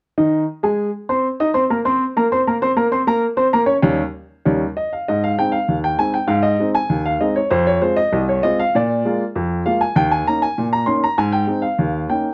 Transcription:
upright piano
0.18 D#3 D#4 D#5
0.63 G#3 G#4 G#5
1.09 C4 C5 C6
1.40 D#4 D#5 D#6
1.54 C4 C5 C6
1.70 A#3 A#4 A#5
1.85 C4 C5 C6
2.17 A#3 A#4 A#5
2.32 C4 C5 C6
2.47 A#3 A#4 A#5
2.62 C4 C5 C6
2.76 A#3 A#4 A#5
2.91 C4 C5 C6
3.07 A#3 A#4 A#5
3.37 C4 C5 C6
3.53 A#3 A#4 A#5
3.66 C#4 C#5 C#6
3.82 D#2 G3 C#4 D#4
4.45 D#2 G3 C#4 D#4
4.77 D#5
4.93 F5
5.08 G#2 D#5
5.24 F5
5.39 G#3 C4 D#4 G5
5.52 F5
5.68 D#2
5.84 G5
5.99 G#3 C4 D#4 G#5
6.14 G5
6.28 G#2 F5
6.43 D#5
6.59 G#3 C4 D#4
6.75 G#5
6.90 D#2
7.06 F5
7.21 G#3 C4 D#4 D#5
7.36 C#5
7.51 F2 C5
7.67 C#5
7.82 G#3 C4 F4 C5
7.97 D#5
8.13 C2
8.29 C#5
8.43 G#3 C4 F4 D#5
8.59 F5
8.75 A#2 D5
9.05 G#3 A#3 F4
9.35 F2
9.65 G#3 A#3 F4 F5
9.81 G#5
9.96 D#2 G5
10.11 G#5
10.27 A#3 C#4 D#4 A#5
10.42 G#5
10.58 A#2
10.73 A#5
10.86 A#3 C#4 D#4 C6
11.04 A#5
11.18 G#2 G#5
11.33 G5
11.47 G#3 C4 D#4
11.62 F5
11.79 D#2
12.10 A#3 C#4 D#4 G5

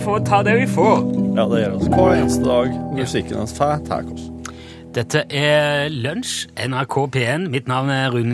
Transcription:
felt piano
Already playing: E2 B2 D3 G3 B3 B4 E5
0.15 B2
0.47 G3
0.82 B3
1.17 G3
1.54 D3
1.81 E2
1.85 B2
1.90 B3 G5
1.96 E4
2.00 G4
2.06 D5

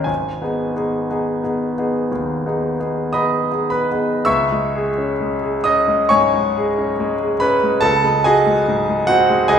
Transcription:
grand piano
Already playing: D#2 C#4 D#4 A#4 G5
0.04 G#1 G#5
0.42 B3 D#4 G#4
0.76 B3 D#4 G#4
1.10 B3 D#4 G#4
1.44 B3 D#4 G#4
1.78 B3 D#4 G#4
2.12 D#2
2.46 B3 D#4 G#4
2.80 B3 D#4 G#4
3.13 B3 D#4 G#4 D#5 B5 D#6
3.52 B3 D#4 G#4
3.70 B4 B5
3.91 B3 D#4 G#4
4.25 C#2 E5 C#6 E6
4.52 G#3
4.76 G#4
4.98 C#4
5.21 G#3
5.43 G#4
5.64 C#4 D#5 D#6
5.88 G#3
6.09 G#2 C#5 G#5 C#6
6.34 G#3
6.58 G#4
6.78 C#4
7.00 G#3
7.22 G#4
7.40 C#4 B4 B5
7.63 G#3
7.81 C#2 A4 A5
8.04 G#3
8.24 F#4 G#4 D#5 G#5
8.47 G#3
8.68 G#2
8.89 G#3
9.07 C4 F#4 F#5
9.30 G#3
9.48 C#2 G#4 D#5 G#5

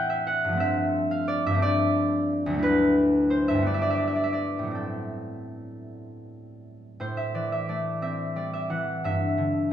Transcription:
harp
Already playing: A2 E3 A3 C4 C5 G5
0.10 E5
0.27 F#5
0.45 G2 F3
0.53 A3
0.57 C4 E5
1.11 F5
1.28 D5
1.46 G2 E5
1.50 F3 A3
1.58 C4 D5
2.46 D2
2.50 F#3
2.54 A3
2.59 E4
2.63 B4
3.30 C5
3.48 G2 E5
3.54 G3
3.58 A3 B3
3.67 D5
3.74 E5
3.82 D5
3.90 E5
3.98 D5
4.07 E5
4.16 D5
4.24 E5
4.33 D5
4.59 A2
4.63 F#3 A3
4.71 C4 A4
7.00 A2 C5
7.17 E5
7.34 E3 D5
7.52 E5
7.69 A3 D5
8.02 C4 E5
8.36 G3 D5
8.54 E5
8.70 E3 F#5
9.04 G2 E5
9.38 D3

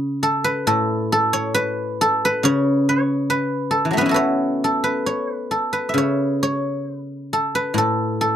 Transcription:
guzheng
Already playing: C#3 A4 B4 C#5
0.23 A4
0.44 B4
0.67 A2 A4
1.12 A4
1.33 C#5
1.54 B4
2.01 A4
2.25 B4
2.43 C#3 C#5
2.89 C#5
3.30 B4
3.71 A4
3.85 E3
3.91 F#3 A3
3.97 B3 C#4 B4
4.06 E4 F#4
4.11 A4 B4
4.16 C#5
4.64 A4
4.84 B4
5.06 C#5
5.32 B4
5.51 A4
5.73 B4
5.89 E5
5.94 C#3 C#5
6.43 C#5
6.97 B4
7.33 A4
7.55 B4
7.74 A2 A4
8.21 A4

